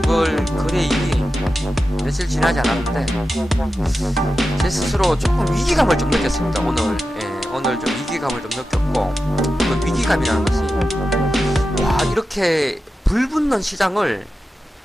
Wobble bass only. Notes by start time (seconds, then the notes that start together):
Already playing: D2
0.27 C#2
0.47 G1
0.91 G1
1.56 G1
1.77 G1
2.64 A1
3.30 D2
3.95 G1
4.38 G1
5.04 F1
5.25 G1
6.12 A1
6.77 D2
8.73 G1
9.60 A1
10.25 D2
10.90 G1
11.34 G1
11.99 F1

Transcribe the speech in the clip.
6월 거래일이 며칠 지나지 않았는데 제 스스로 조금 위기감을 좀 느꼈습니다. 오늘 예. 오늘 좀 위기감을 좀 느꼈고 그 위기감이라는 것이 와 이렇게 불붙는 시장을